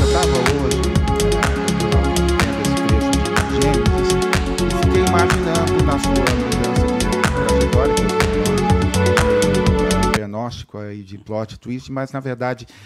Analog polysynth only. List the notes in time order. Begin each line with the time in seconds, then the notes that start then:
0.00 G#4
0.71 F#4
0.95 G#4
1.92 F4
2.16 F4
2.41 C#4
2.65 C#4
3.13 G#4
3.86 F#4
4.58 F4
4.83 F#4
5.79 C#4
6.04 C#4
6.28 B3
6.52 B3
7.00 B4
7.73 A4
8.46 G#4
8.70 A4
8.94 B4
9.67 A4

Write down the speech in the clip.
Eu estava hoje, uh, doutor Alckmin, lendo esse trecho de Gênesis e fiquei imaginando na sua mudança de trajetória, que eu usei um nome meio uh, pernóstico aí de plot twist, mas na verdade